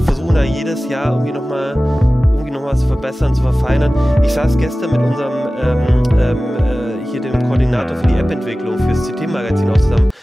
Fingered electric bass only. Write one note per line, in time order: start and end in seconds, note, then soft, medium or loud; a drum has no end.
0.08 0.27 E2 medium
0.30 0.52 B1 loud
1.05 1.23 B2 medium
1.75 1.97 D2 medium
2.01 2.20 B2 medium
2.72 2.94 B1 medium
2.98 muted fingered electric bass stroke soft
3.20 3.62 B1 medium
3.69 3.91 B1 medium
3.95 4.13 B1 medium
4.43 4.62 B1 medium
4.92 5.10 B2 medium
5.62 5.84 D2 medium
5.88 6.07 B2 medium
6.11 6.33 A1 medium
7.34 7.82 B2 loud
7.82 8.01 E2 medium
8.04 8.26 E2 loud
8.79 8.97 E1 medium
9.50 9.71 G2 medium
9.76 9.94 E1 medium